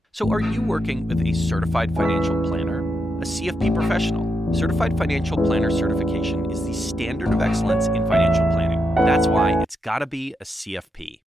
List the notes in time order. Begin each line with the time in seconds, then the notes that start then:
0.23 A1
1.10 E2
1.96 G#3 C#4 E4 B4 G#5 C#6
2.03 E6 B6
3.61 A1
4.47 E2
5.37 G#3 C#4 E4 B4
7.26 A1
7.69 C#5
8.12 E2 E5
8.97 A3 C#4 E4 B4 F#5
9.37 G#5